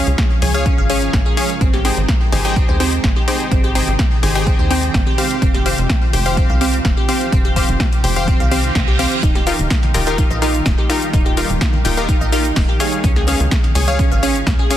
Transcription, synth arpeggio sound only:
0.54 C#5
0.66 C#4
0.78 F5
0.90 C#4
1.26 G#4
1.37 C#4
1.61 C4
1.74 G4
1.85 C4
2.45 G#4
2.56 C4
2.69 C5
2.80 C4
3.16 G4
3.28 C4
3.52 C4
3.64 G4
3.75 C4
4.35 G#4
4.47 C4
4.59 C5
4.71 C4
5.07 G4
5.18 C4
5.42 C4
5.54 G4
5.66 C4
6.26 C5
6.37 C4
6.50 F5
6.61 C4
6.97 G4
7.09 C4
7.32 C4
7.45 G4
7.56 C4
8.16 C5
8.28 C4
8.40 F5
8.51 C4
8.88 G4
8.99 C4
9.23 D#4
9.35 G4
9.47 D#4
10.07 A#4
10.18 D#4
10.31 D#5
10.42 D#4
10.78 G4
10.90 D#4
11.13 D#4
11.26 G4
11.37 D#4
11.97 A#4
12.09 D#4
12.21 D#5
12.32 D#4
12.69 G4
12.80 D#4
13.04 C#4
13.16 G#4
13.28 C#4
13.88 C#5
13.99 C#4
14.12 F5
14.23 C#4
14.59 G#4
14.71 C#4

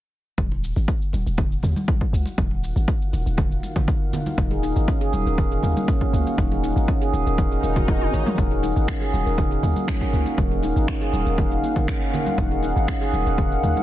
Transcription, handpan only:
4.38 D#4
4.51 G#4
4.63 D#4
4.88 C#4
5.01 G#4
5.27 A#4
5.52 G#4
5.64 A#3
5.89 C#4
6.14 A#3
6.39 D#4
6.52 G#4
6.64 D#4
6.89 C#4
7.02 G#4
7.27 A#4
7.52 G#4
7.63 A#4
7.76 F#4
7.88 G#4
8.01 F#4
8.13 C#5
8.26 A#4
8.38 D#4
8.51 G#4
8.63 D#4
9.01 G#4
9.26 A#4
9.51 G#4
9.63 A#3
9.88 C#4
10.13 A#3
10.38 D#4
10.51 G#4
10.63 D#4
11.01 G#4
11.26 A#4
11.38 D#4
11.51 G#4
11.63 A#3
12.13 A#3
12.51 G#4
12.63 D#4
12.88 C#4
13.01 G#4
13.27 A#4
13.52 G#4
13.64 A#3

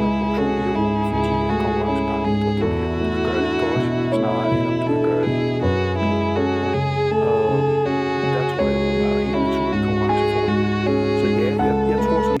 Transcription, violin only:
0.00 E4
0.38 F#4
0.75 E4
1.12 E4
1.49 F#4
1.86 E4
2.25 G#4
2.62 F#4
4.12 E4
4.86 A4
5.23 G#4
5.62 F#4
5.98 E4
6.36 F#4
6.74 G#4
7.11 A4
7.86 F#4
8.59 G#4
9.34 E4
9.73 F#4
10.10 G#4
10.48 F#4
10.86 G#4
11.61 A4
11.98 B4

